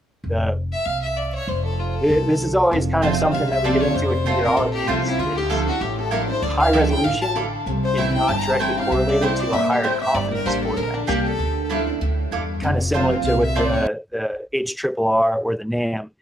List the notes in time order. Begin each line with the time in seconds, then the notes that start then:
0.24 F1
0.73 E5
0.86 C2 F5
1.02 E5
1.17 D5
1.35 C#5
1.47 F1 C5
1.65 A4
1.79 F4
1.95 A4
2.10 C2
2.71 F1 F2
3.02 F3 A3 C4 F4 C5 A5
3.32 C2 C3 F5
3.50 E5
3.64 F3 A3 C4 F4 C5 D5 A5
3.81 C4 F4 C#5
3.95 F1 F2 C5
4.26 F3 A3 C4 F4 C5 A5
4.43 C4 F4 A#4
4.57 A#1 C3 A4
4.73 G4
4.87 C2 F3 A3 C4 F4 C5 A5
5.05 C4 E4 F4
5.19 D2 D3 F4
5.36 G4
5.50 F3 A3 D4 E4 A4 F5 D6
5.67 D4 E4 F#4
5.81 A1 A2 G4
5.98 A4
6.11 F3 A3 D4 E4 A4 A#4 F5 D6
6.28 D4 E4 C5
6.42 D2 D3 D5
6.59 F5
6.73 F3 A3 D4 E4 A4 E5 F5 D6
6.90 D4 E4 G5
7.04 A1 E3 F5
7.21 A5
7.35 D3 E4 A4 F5 D6
7.66 C2 C3
7.84 C5
7.97 E3 A3 C4 E4 C5 E5 G5
8.13 C4 E4 G5
8.28 G1 G2 A5
8.39 A#5
8.50 A5
8.59 E3 A3 C4 E4 C5 G5
8.77 C4 E4 F5
8.90 C2 C3 E5
9.08 D5
9.21 E3 A3 C4 E4 C5 G5
9.40 D5
9.52 G1 A#2 E5
9.70 G4, muted resonator guitar played with a steel bar stroke
9.83 A2 A3 E4 C5 G5
10.01 E5
10.14 G1 G2 D5
10.31 A#4
10.45 A1 G3 A#3 D4 G4 A4 C5 D5 A5
10.62 D4 A4
10.76 A#1 D3 A#4
10.94 D4
11.07 C2 G3 A#3 D4 G4 A4 D5 A5
11.24 D4 A4
11.38 D2 D3
11.69 F3 A3 D4 E4 A4 F5 D6
11.87 D4 E4
12.01 D2 A2
12.31 E2 G2 E4 A4 F5 D6
12.62 F1 F2
12.94 F3 A3 C4 F4 C5 A5
13.11 C4 F4
13.24 C2 C3 F5
13.43 E5
13.55 F3 A3 C4 F4 C5 D5 A5
13.72 C4 F4 C#5